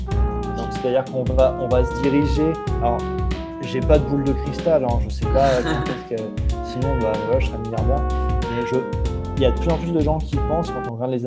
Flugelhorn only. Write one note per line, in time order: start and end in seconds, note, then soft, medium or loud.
0.07 0.15 G4 medium
0.14 0.45 G#4 loud
0.43 1.07 G4 loud
1.40 1.74 F4 medium
1.73 2.38 A#4 loud
2.36 2.70 G#4 loud
2.68 3.31 F#4 loud
3.34 3.99 E4 medium
3.97 4.92 G#4 medium
5.25 5.39 G#4 loud
5.55 6.15 F#4 loud
6.51 6.80 F4 medium
6.83 7.37 A#4 loud
7.41 7.48 G4 medium
7.47 7.71 G#4 medium
7.72 7.81 F4 medium
7.79 8.42 F#4 loud
8.43 9.02 A#4 loud
9.02 9.10 A#4 medium
9.08 10.02 A4 medium
10.36 10.64 G#4 loud
10.67 10.89 G4 loud